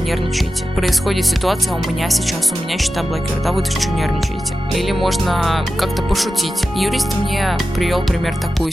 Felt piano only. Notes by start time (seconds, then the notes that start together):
Already playing: C#3 A#3 C#4 F#4
0.88 A#3 C#4 F#4
1.84 A#3 C#4 D#4
2.79 G#3 C#4 F4
3.75 G#3 C#4 F4
4.71 G#3 C#4 F4
5.67 G#3 C#4 F4
6.62 G#3 C#4 F4
7.59 G#3 C#4 F4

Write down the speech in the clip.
нервничаете? Происходит ситуация у меня сейчас, у меня счета блокируют, а вы-то что нервничаете? Или можно как-то пошутить. Юрист мне привел пример такую